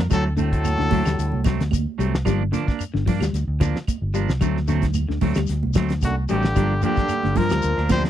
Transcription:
0.00 F2
0.10 D2 A2 F#3 A3 C4 A4, kick, snare, closed hi-hat, low conga, claves, shekere
0.37 A2 D3 A3 C4 A4, closed hi-hat, high conga, shekere
0.41 F#3
0.52 A3 C4, kick, closed hi-hat, shekere
0.64 closed hi-hat, high conga, claves, shekere
0.78 D2 D3, snare, high conga
0.91 D2 F#3 A3 C4, kick, open hi-hat, high conga, low conga, shekere
1.05 D2 G3, snare, closed hi-hat, claves, shekere
1.19 D2, closed hi-hat, shekere
1.32 C2, high conga
1.44 F#3 A3 C4, kick, snare, closed hi-hat, high conga, claves, shekere
1.60 D2, snare, closed hi-hat, shekere
1.71 kick, closed hi-hat, high conga, claves, shekere
1.98 C2 F#3 G3 A3 C4, closed hi-hat, shekere
2.15 snare, shekere
2.25 G1 F3 G3 A#3 D4, kick, snare, closed hi-hat, low conga, claves, shekere
2.52 D3 F3 A#3 D4, snare, closed hi-hat, high conga, shekere
2.67 A#3 D4, kick, snare, shekere
2.79 closed hi-hat, claves, shekere
2.94 G1 D3, snare
3.06 G2 F3 A#3 D4, kick, open hi-hat, high conga, low conga, shekere
3.20 D2 G3, snare, closed hi-hat, claves, shekere
3.33 D2, snare, closed hi-hat, shekere
3.47 D2
3.60 D3 F3 A#3 D4, kick, snare, closed hi-hat, high conga, claves, shekere
3.76 snare, shekere
3.87 kick, closed hi-hat, high conga, claves, shekere
4.02 G1
4.14 F3 G3 A#3 D4, closed hi-hat, shekere
4.29 C2, snare, shekere
4.41 D2 F#3 A3 C4, kick, closed hi-hat, low conga, claves, shekere
4.57 snare
4.68 D3 F#3 A3 C4, snare, closed hi-hat, high conga, shekere
4.82 kick, snare, closed hi-hat, low conga, shekere
4.94 closed hi-hat, high conga, claves, shekere
5.09 D2 D3, snare
5.21 D2 F#3 A3 C4, kick, open hi-hat, high conga, low conga, shekere
5.34 D2 G3, snare, closed hi-hat, claves, shekere
5.47 D2, snare, closed hi-hat, shekere
5.63 C2, high conga
5.73 D2 F#3 A3 C4, kick, snare, closed hi-hat, high conga, claves, shekere
5.89 snare, closed hi-hat, shekere
6.01 C2 F#2 D3 F#4, kick, closed hi-hat, high conga, claves, shekere
6.28 A1 G2 D3 F#3 G3 A3 C4 G4, closed hi-hat, shekere
6.43 snare, shekere
6.56 G1 F3 G3 A#3 D4, kick, closed hi-hat, low conga, claves, shekere
6.82 G2 D3 F3 A#3 D4 G4, closed hi-hat, high conga, shekere
6.96 A#3 D4, kick, snare, low conga, shekere
7.09 closed hi-hat, high conga, claves, shekere
7.23 G1 D3, snare, high conga
7.35 G2 A#2 F3 A#3 A#4, muted clean electric guitar stroke, kick, open hi-hat, high conga, low conga, shekere
7.49 D2 G3, snare, closed hi-hat, claves, shekere
7.62 D2, closed hi-hat, shekere
7.78 D2 D4, muted clean electric guitar stroke, snare
7.89 C3 F3 G3 A#3 D4 C5, kick, snare, closed hi-hat, high conga, claves, shekere
8.03 snare, shekere

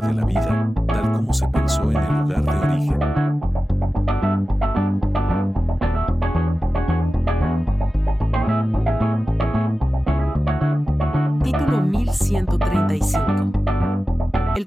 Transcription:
Already playing: A2 B3
0.08 muted clean electric guitar stroke
0.22 A1, muted clean electric guitar stroke
0.35 B3 E4 G#4 E5
0.49 A2 B3 E4 G#4 C#5
0.62 muted clean electric guitar stroke
0.76 A1, muted clean electric guitar stroke
0.89 B3 E4 G#4 C#5
1.02 A2 B3 E4 G#4 C#5
1.15 muted clean electric guitar stroke
1.29 C2, muted clean electric guitar stroke
1.42 muted clean electric guitar stroke
1.54 C#2 B3 E4 G#4 C#5
1.68 B3 E4 G#4 E5
1.81 D2, muted clean electric guitar stroke
1.95 A3 E4 F#4 C#5
2.08 D3 A3 E4 F#4 C#5
2.21 muted clean electric guitar stroke
2.34 D2, muted clean electric guitar stroke
2.47 A3 E4 F#4 C#5
2.61 D3 A3 E4 F#4 C#5
2.74 muted clean electric guitar stroke
2.87 D2, muted clean electric guitar stroke
3.01 A3 E4 F#4 D5
3.14 D3 A3 E4 F#4 C#5
3.28 muted clean electric guitar stroke
3.41 F1, muted clean electric guitar stroke
3.55 muted clean electric guitar stroke
3.70 F#1
3.81 muted clean electric guitar stroke
3.94 G1, muted clean electric guitar stroke
4.08 B3 F#4 A4 D5
4.21 G2 B3 F#4 A4 E5
4.35 muted clean electric guitar stroke
4.48 G1, muted clean electric guitar stroke
4.61 B3 F#4 A4 E5
4.75 G2 B3 F#4 A4 D5
4.88 muted clean electric guitar stroke
5.01 G1, muted clean electric guitar stroke
5.15 B3 F#4 A4 D5
5.28 G2 B3 F#4 A4 D5
5.41 muted clean electric guitar stroke
5.55 E1, muted clean electric guitar stroke
5.69 muted clean electric guitar stroke
5.81 D#1 B3 F#4 A4 D5
5.95 B3 F#4 A4 E5
6.08 E1, muted clean electric guitar stroke
6.22 D4 F#4 G#4 C#5
6.34 E2 D4 F#4 G#4 C#5
6.48 muted clean electric guitar stroke
6.62 E1, muted clean electric guitar stroke
6.75 D4 F#4 G#4 C#5
6.88 E2 D4 F#4 G#4 C#5
7.01 muted clean electric guitar stroke
7.14 E1, muted clean electric guitar stroke
7.27 D4 F#4 G#4 D5
7.40 E2 D4 F#4 G#4 C#5
7.54 muted clean electric guitar stroke
7.67 G1, muted clean electric guitar stroke
7.81 muted clean electric guitar stroke
7.94 G#1
8.07 muted clean electric guitar stroke
8.20 A1, muted clean electric guitar stroke
8.33 B3 E4 G#4 C#5
8.47 A2 B3 E4 G#4 E5
8.61 muted clean electric guitar stroke
8.74 A1, muted clean electric guitar stroke
8.86 B3 E4 G#4 E5
9.00 A2 B3 E4 G#4 C#5
9.14 muted clean electric guitar stroke
9.27 A1, muted clean electric guitar stroke
9.40 B3 E4 G#4 C#5
9.53 A2 B3 E4 G#4 C#5
9.67 muted clean electric guitar stroke
9.80 C2, muted clean electric guitar stroke
9.93 muted clean electric guitar stroke
10.06 C#2 B3 E4 G#4 C#5
10.20 B3 E4 G#4 E5
10.33 D2, muted clean electric guitar stroke
10.47 A3 E4 F#4 C#5
10.60 D3 A3 E4 F#4 C#5
10.73 muted clean electric guitar stroke
10.86 D2, muted clean electric guitar stroke
11.00 A3 E4 F#4 C#5
11.13 D3 A3 E4 F#4 C#5
11.27 muted clean electric guitar stroke
11.40 D2, muted clean electric guitar stroke
11.53 A3 E4 F#4 D5
11.66 D3 A3 E4 F#4 C#5
11.80 muted clean electric guitar stroke
11.94 F1, muted clean electric guitar stroke
12.07 muted clean electric guitar stroke
12.21 F#1
12.34 muted clean electric guitar stroke
12.47 G1, muted clean electric guitar stroke
12.61 B3 F#4 A4 D5
12.74 G2 B3 F#4 A4 E5
12.88 muted clean electric guitar stroke
13.01 G1, muted clean electric guitar stroke
13.14 B3 F#4 A4 E5
13.27 G2 B3 F#4 A4 D5
13.41 muted clean electric guitar stroke
13.54 G1, muted clean electric guitar stroke
13.67 B3 F#4 A4 D5
13.80 G2 B3 F#4 A4 D5
13.94 muted clean electric guitar stroke
14.07 E1, muted clean electric guitar stroke
14.20 muted clean electric guitar stroke
14.34 D#1 B3 F#4 A4 D5
14.47 B3 F#4 A4 E5

